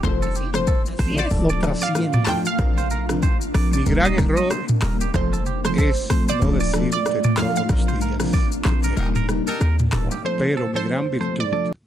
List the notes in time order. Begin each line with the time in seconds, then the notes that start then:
0.03 F1 F3 A3 C4 F4 A4 C5, kick, cross-stick, low conga, shaker
0.22 A4, low bongo, shaker
0.35 G4, low bongo, shaker
0.54 F3 A3 C4 A4 C5, cross-stick, low bongo, shaker
0.67 A4, kick, high bongo, shaker
0.86 shaker
0.99 A1 F3 A3 C4 A4 C5, kick, cross-stick, open hi-hat, shaker
1.18 C5 D5, shaker
1.31 D1 F3 A3 D4 A4, kick, low conga, shaker
1.49 D5, shaker
1.62 F3 A3 D4 A4, cross-stick, low bongo, shaker
1.81 D5 F5, shaker
1.95 cross-stick, high bongo, shaker
2.13 D5, mid tom, shaker
2.24 F3 A3 D4 A4 F5 G5 A5, cross-stick, clap, open hi-hat, high bongo, low conga, shaker
2.45 F5, shaker
2.58 A#1 F3 C4 D4 A#4, kick, cross-stick, low conga, shaker
2.78 C5, low bongo, shaker
2.90 A#4, low bongo, shaker
3.09 F3 C4 D4 A#4, cross-stick, low bongo, shaker
3.22 C5, kick, high bongo, shaker
3.41 shaker
3.54 A#1 F3 C4 D4 A#4 D5, cross-stick, open hi-hat, shaker
3.73 D5, shaker
3.86 D#1 G3 A#3 D#4 A#4, kick, low conga, shaker
4.05 D#5, shaker
4.18 G3 A#3 D#4 A#4, kick, cross-stick, low bongo, shaker
4.37 D#5, shaker
4.50 C5, cross-stick, high bongo, shaker
4.68 mid tom, shaker
4.82 D#1 G3 A#3 D#4 A#4, cross-stick, clap, open hi-hat, high bongo, low conga, shaker
5.01 G4, shaker
5.14 F1 F3 A3 C4 F4 A4 C5, kick, cross-stick, low conga, shaker
5.33 A4, low bongo, shaker
5.45 G4, low bongo, shaker
5.64 F3 A3 C4 A4 C5, cross-stick, low bongo, shaker
5.78 A4, kick, high bongo, shaker
5.97 shaker
6.10 A1 F3 A3 C4 A4 C5, kick, cross-stick, open hi-hat, shaker
6.28 C5 D5, shaker
6.42 D1 F3 A3 D4 A4, kick, low conga, shaker
6.60 D5, shaker
6.73 F3 A3 D4 A4, cross-stick, low bongo, shaker
6.92 D5, shaker
7.06 cross-stick, high bongo, shaker
7.24 D5, mid tom, shaker
7.37 F3 A3 D4 A4 F5, cross-stick, clap, open hi-hat, high bongo, low conga, shaker
7.56 F5, shaker
7.69 A#1 F3 C4 D4 A#4, kick, cross-stick, low conga, shaker
7.88 C5, low bongo, shaker
8.01 A#4, low bongo, shaker
8.19 F3 C4 D4 A#4, cross-stick, low bongo, shaker
8.33 D5, kick, high bongo, shaker
8.52 shaker
8.65 A#1 F3 C4 D4 A#4 C5, cross-stick, clap, shaker
8.84 A#4, shaker
8.97 D#1 G3 A#3 D#4 G4 A#4, low conga, shaker
9.15 A#4, mid tom, shaker
9.29 G3 A#3 D#4 A#4, cross-stick, low bongo, shaker
9.47 D#4 G4 A4 A#4, shaker
9.61 D#2 A#4, cross-stick, high bongo, shaker
9.79 mid tom, shaker
9.93 D#1 G3 A#3 D#4 A4 A#4, cross-stick, clap, mid tom, open hi-hat, high bongo, low conga, shaker
10.11 G4, shaker
10.24 F3 A3 C4 F4 A4 C5
10.57 A4
10.75 F3 A3 C4 A4 C5
11.20 F3 A3 C4 A4 C5
11.40 D5
11.52 F3 A3 D4 A4 D5